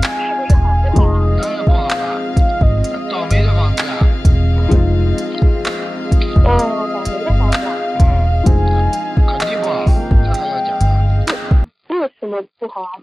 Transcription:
0.00 0.91 F3 medium
0.00 0.92 G#3 medium
0.00 0.93 C4 medium
0.00 11.64 C4 medium
0.00 0.94 D#4 medium
0.00 0.94 G#4 medium
0.00 11.64 G#4 medium
0.00 11.64 D#5 medium
0.00 11.64 F5 medium
0.00 clap loud
0.00 closed hi-hat medium
0.04 1.00 G#5 loud
0.50 0.90 E1 medium
0.50 kick medium
0.50 closed hi-hat medium
0.93 1.37 F1 loud
0.93 4.66 F3 medium
0.93 4.67 G#3 medium
0.93 4.68 C4 medium
0.93 kick loud
0.93 closed hi-hat medium
0.98 4.68 D#4 medium
0.98 4.69 G#4 medium
0.98 1.70 D#5 loud
1.43 closed hi-hat medium
1.67 2.38 F5 loud
1.67 kick medium
1.90 clap loud
1.90 closed hi-hat medium
2.37 2.64 F5 medium
2.37 muted fingered electric bass stroke soft
2.37 kick medium
2.37 closed hi-hat medium
2.61 2.81 G#1 medium
2.61 3.55 D#5 medium
2.61 kick loud
2.84 closed hi-hat medium
3.31 3.71 G1 loud
3.31 closed hi-hat medium
3.77 clap loud
3.77 closed hi-hat medium
4.01 kick medium
4.25 4.65 E1 medium
4.25 kick medium
4.25 closed hi-hat medium
4.69 5.12 F1 loud
4.69 8.41 F3 medium
4.69 8.42 G#3 medium
4.69 8.43 C4 medium
4.69 kick loud
4.69 closed hi-hat medium
4.74 8.44 D#4 medium
4.74 8.44 F4 medium
5.18 closed hi-hat medium
5.42 kick medium
5.65 clap loud
5.65 closed hi-hat medium
6.12 7.49 D#5 medium
6.12 muted fingered electric bass stroke soft
6.12 kick medium
6.12 closed hi-hat medium
6.36 6.56 F1 medium
6.36 kick loud
6.59 closed hi-hat medium
7.05 muted fingered electric bass stroke soft
7.05 closed hi-hat medium
7.30 7.49 G1 medium
7.48 7.55 E5 medium
7.52 8.46 F5 loud
7.52 clap loud
7.52 closed hi-hat medium
8.00 8.40 E1 medium
8.00 kick loud
8.00 closed hi-hat medium
8.44 8.87 F1 loud
8.44 11.64 F3 medium
8.44 11.64 G#3 medium
8.44 11.64 C4 medium
8.44 9.43 G#5 loud
8.44 kick loud
8.44 closed hi-hat medium
8.49 11.64 D#4 medium
8.49 11.64 G#4 medium
8.93 closed hi-hat medium
9.17 kick medium
9.40 9.90 D#5 medium
9.40 clap loud
9.40 closed hi-hat medium
9.64 closed hi-hat soft
9.87 11.64 G5 loud
9.87 muted fingered electric bass stroke medium
9.87 kick medium
9.87 open hi-hat soft
10.11 10.31 G#1 medium
10.11 kick loud
10.34 closed hi-hat medium
10.81 11.21 G1 medium
10.81 closed hi-hat medium
11.27 clap loud
11.27 closed hi-hat medium
11.51 kick loud

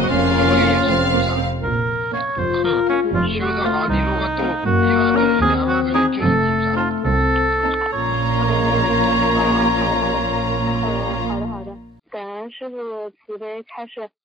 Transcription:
0.03 0.11 F#4 soft
0.09 0.85 F1 soft
0.09 0.85 F2 medium
0.09 0.84 A#3 soft
0.09 1.22 C#4 medium
0.09 0.86 C#4 medium
0.09 1.37 F4 medium
0.09 0.85 F5 soft
0.86 1.41 F1 soft
0.86 1.42 F2 soft
0.86 0.94 A3 soft
0.86 1.42 C4 soft
0.86 1.42 F5 soft
1.11 1.19 A#3 soft
1.37 1.45 C4 soft
1.63 2.23 A#1 medium
1.63 2.23 A#2 medium
1.63 2.10 A#4 medium
2.13 2.32 A#3 soft
2.13 2.32 C#4 soft
2.13 2.40 C#5 medium
2.13 2.33 F5 soft
2.39 2.99 F1 medium
2.39 2.99 F2 soft
2.39 3.10 F4 medium
2.39 2.64 C5 medium
2.64 2.89 A#4 medium
2.89 3.07 A#3 soft
2.89 3.08 C#4 soft
2.89 3.01 C#4 medium
2.89 3.08 F5 soft
3.13 3.74 F1 medium
3.13 3.74 F2 medium
3.13 3.87 A3 soft
3.13 3.26 F4 medium
3.40 3.66 F#4 medium
3.63 3.82 A3 medium
3.63 3.83 C4 soft
3.63 3.89 F4 medium
3.63 3.83 F5 soft
3.89 4.50 C2 medium
3.89 4.00 C4 soft
3.89 4.64 D#4 medium
4.14 4.26 A3 soft
4.39 4.58 A3 soft
4.39 4.59 C4 medium
4.39 4.51 C4 medium
4.39 4.59 F5 soft
4.65 5.26 F#1 medium
4.65 5.26 F#2 medium
4.65 5.40 A#3 medium
4.65 5.18 F#4 medium
5.16 5.35 C#4 medium
5.16 5.36 D#4 medium
5.16 5.41 A#4 medium
5.16 5.36 A#5 medium
5.41 6.05 D#2 medium
5.41 6.19 C4 medium
5.41 5.54 G#4 medium
5.68 5.80 F#4 medium
5.95 6.14 C4 medium
5.95 6.15 D#4 medium
5.95 6.07 G#4 medium
5.95 6.15 A#5 medium
6.21 6.88 F1 medium
6.21 6.88 F2 medium
6.21 7.03 A3 medium
6.21 6.75 A4 medium
6.76 6.97 C4 medium
6.76 6.98 D#4 medium
6.76 6.89 F4 medium
6.76 6.98 A5 soft
7.05 7.76 C2 medium
7.05 7.49 C4 soft
7.05 7.92 A4 medium
7.63 7.85 C4 soft
7.63 7.86 D#4 soft
7.63 7.86 A5 soft
7.93 11.26 A#1 soft
7.93 11.26 A#2 medium
7.93 11.26 F3 soft
7.93 11.26 A#3 soft
7.93 11.26 C#4 soft
7.93 11.26 F4 soft
7.93 11.26 C#5 medium
7.93 11.26 A#5 soft

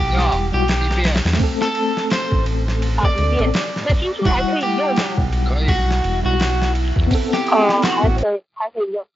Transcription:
0.00 0.29 B1 loud
0.00 0.47 G3 medium
0.00 0.48 E4 medium
0.00 0.47 G4 medium
0.00 0.50 F#5 medium
0.19 snare soft
0.32 0.51 E1 medium
0.32 ride medium
0.52 1.21 B1 medium
0.52 0.61 G3 medium
0.52 0.62 E4 medium
0.52 0.63 F#4 medium
0.52 1.00 G4 medium
0.68 snare loud
0.68 ride medium
0.91 snare medium
1.04 snare loud
1.04 ride medium
1.15 snare loud
1.15 ride medium
1.25 1.38 E2 loud
1.25 snare medium
1.25 ride medium
1.32 snare medium
1.32 ride medium
1.36 3.32 A3 medium
1.36 3.34 C4 medium
1.36 kick loud
1.36 open hi-hat medium
1.44 3.36 A4 medium
1.62 2.07 A4 loud
1.62 snare medium
1.75 ride medium
1.97 snare soft
2.10 2.44 C5 medium
2.10 snare loud
2.10 ride medium
2.32 2.99 A1 loud
2.32 kick medium
2.46 ride medium
2.68 snare soft
2.82 ride loud
3.03 4.14 D5 medium
3.03 kick loud
3.18 3.37 D2 medium
3.18 ride medium
3.37 3.52 A1 medium
3.37 3.47 B3 medium
3.37 3.48 C4 medium
3.37 3.49 A4 medium
3.37 ride soft
3.54 snare loud
3.54 ride medium
3.76 snare soft
3.89 kick loud
3.89 ride medium
4.22 4.44 E1 loud
4.22 6.18 G3 medium
4.22 8.24 E4 medium
4.22 6.20 E4 medium
4.22 kick loud
4.22 ride medium
4.26 4.58 F#4 loud
4.26 6.22 F#5 medium
4.61 5.12 G4 loud
4.61 ride medium
4.96 snare loud
4.96 ride medium
5.18 6.01 B1 loud
5.18 kick medium
5.33 ride medium
5.68 6.19 F#4 medium
5.68 kick loud
5.68 ride loud
5.91 snare soft
6.04 6.22 E1 medium
6.04 ride medium
6.23 6.92 B1 medium
6.23 6.32 G3 medium
6.23 6.33 E4 medium
6.23 6.71 F#4 medium
6.23 6.34 F#4 medium
6.40 snare loud
6.40 ride medium
6.62 snare medium
6.75 ride medium
6.96 7.09 E2 loud
6.96 kick loud
7.07 8.24 B3 medium
7.07 8.24 C4 medium
7.07 kick loud
7.07 open hi-hat medium
7.15 8.24 A4 medium
7.33 7.79 G4 loud
7.33 snare medium
7.47 ride medium
7.69 snare soft
7.82 8.16 F#4 medium
7.82 snare loud
7.82 ride medium
8.03 8.24 A1 loud
8.03 kick loud
8.18 ride medium

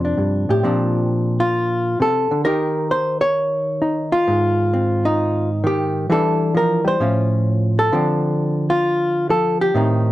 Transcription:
0.00 0.17 F2 medium
0.00 0.62 C3 medium
0.00 0.62 F3 medium
0.00 0.48 A4 medium
0.05 0.62 D4 soft
0.18 0.48 G2 medium
0.49 0.64 A2 medium
0.49 1.40 G4 medium
0.63 1.99 A#2 medium
0.63 2.45 F3 soft
0.63 2.44 C4 medium
0.63 2.45 D4 soft
1.40 2.00 F4 medium
2.00 2.31 C3 medium
2.00 2.44 A4 medium
2.31 2.46 D3 medium
2.45 5.63 D#3 medium
2.45 3.80 D#4 soft
2.45 4.26 G4 medium
2.45 2.91 A#4 loud
2.91 3.21 C5 loud
3.21 4.12 C#5 loud
3.82 4.26 D#4 medium
4.12 5.49 F4 loud
4.28 6.08 G#2 medium
4.73 6.08 C4 soft
5.05 5.65 D#4 medium
5.64 6.09 D#3 medium
5.64 6.11 G4 medium
6.10 6.99 E3 medium
6.10 6.54 G3 soft
6.10 7.00 D4 medium
6.10 7.00 E4 medium
6.10 6.56 A4 loud
6.54 6.84 F3 medium
6.54 6.87 A#4 medium
6.85 7.00 G3 medium
6.85 7.78 C5 loud
7.00 7.89 A2 medium
7.00 7.90 F3 soft
7.00 7.90 C#4 medium
7.00 7.91 F4 medium
7.79 8.69 A4 loud
7.92 9.72 D3 medium
7.92 9.28 F3 medium
7.92 9.73 C4 medium
7.92 9.73 D4 soft
8.70 9.29 F4 medium
9.29 9.73 F3 medium
9.29 9.60 A4 loud
9.61 10.12 G4 loud
9.74 10.12 A2 medium
9.74 10.12 D#3 soft
9.74 10.12 C4 medium
9.74 10.12 D#4 medium

